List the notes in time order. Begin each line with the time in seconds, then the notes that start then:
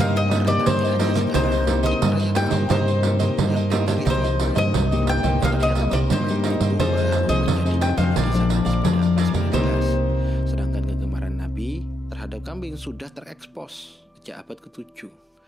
Already playing: D#4
0.00 G2 C3 A#3 D#4 G4 A#4 C5 D#5 F5
0.16 A#4 C5 D#5, pandeiro
0.31 A#3 D#4 G4, muted cavaquinho stroke, pandeiro
0.47 A#3 D#4 G4 A#4 C5 D5 D#5, pandeiro
0.66 G2 D#4 A#4 C5 D#5, pandeiro
0.83 A#4 C5 D#5, pandeiro
0.99 A#3 D#4 G4 A#4 C5 D#5, pandeiro
1.15 A#3 D#4 G4 A#4 C5 D#5, pandeiro
1.34 C2 C3 D#4 A#4 C5 D#5, pandeiro
1.52 A#4 C5 D#5, pandeiro
1.66 A#3 D#4 G4, muted cavaquinho stroke, pandeiro
1.83 A#4 C5 D#5, pandeiro
2.02 G2, pandeiro
2.20 A#4 C5 D#5, pandeiro
2.35 A#3 D#4 G4 G5, pandeiro
2.50 G2 A#4 C5 D#5, pandeiro
2.69 G2 C3 A#3 D#4 G4 A#4 C5 D#5, pandeiro
2.87 A#4 C5 D#5, pandeiro
3.03 A#3 D#4 G4, muted cavaquinho stroke, pandeiro
3.19 A#3 D#4 G4 A#4 C5 D#5, pandeiro
3.37 G2 D#4 A#4 C5 D#5, pandeiro
3.55 A#4 C5 D#5, pandeiro
3.70 A#3 D#4 G4 A#4 C5 D#5, pandeiro
3.86 A#3 D#4 G4 A#4 C5 D#5, pandeiro
4.05 C2 C3 D#4 A#4 C5 D#5, pandeiro
4.10 C5
4.23 A#4 C5 D#5, pandeiro
4.39 A#3 D#4 G4, muted cavaquinho stroke, pandeiro
4.55 G2 A#4 C5 D#5, pandeiro
4.74 C2 G2, pandeiro
4.91 A#3 D#4 G4 A#4 C5 D#5, pandeiro
5.07 G5, pandeiro
5.23 C2 A#3 D#4 G4 A#4 C5 D#5, pandeiro
5.42 C2 C3 A#3 D#4 G4 A#4 C5 D#5 F5, pandeiro
5.60 A#4 C5 D#5, pandeiro
5.75 A#3 D#4 G4, muted cavaquinho stroke, pandeiro
5.91 C2 A#4 C5 D5 D#5, pandeiro
6.10 G2 D#4 A#4 C5 D#5, pandeiro
6.28 A#3 D#4 G4 A#4 C5 D#5, pandeiro
6.44 D#4 A#4 C5 D#5, pandeiro
6.60 G2 A#4 C5 D#5, pandeiro
6.79 F2 F3 C4 D#4 F4 G#4 C5 D#5, pandeiro
6.97 G#4 C5 D#5, pandeiro
7.12 muted cavaquinho stroke, pandeiro
7.28 C2 C4 D#4 G#4 C5 D#5, pandeiro
7.47 F2 C3, pandeiro
7.65 C4 D#4 G#4 C5 D#5, pandeiro
7.81 G5, pandeiro
7.97 F2 F3 G#3 D4 G#4 C5 D#5 F5, pandeiro
8.16 A#1 A#2 G#4 A#4 D5 F5, pandeiro
8.33 F3 G#3 D4 A#4 D5 F5, pandeiro
8.49 muted cavaquinho stroke, pandeiro
8.65 A#1 A#4 D5 F5, pandeiro
8.84 F2 F3 G#3 D4 G#4 A#4 D5 F5, pandeiro
9.02 A#4 D5 F5, pandeiro
9.18 G#4 A#4 D5 F5, pandeiro
9.33 F2 A#3 D#4 G4 A#4 D5 F5, pandeiro
9.50 C2 C3 A#3 D#4 A#4 C5, pandeiro
9.54 G4 C5 D#5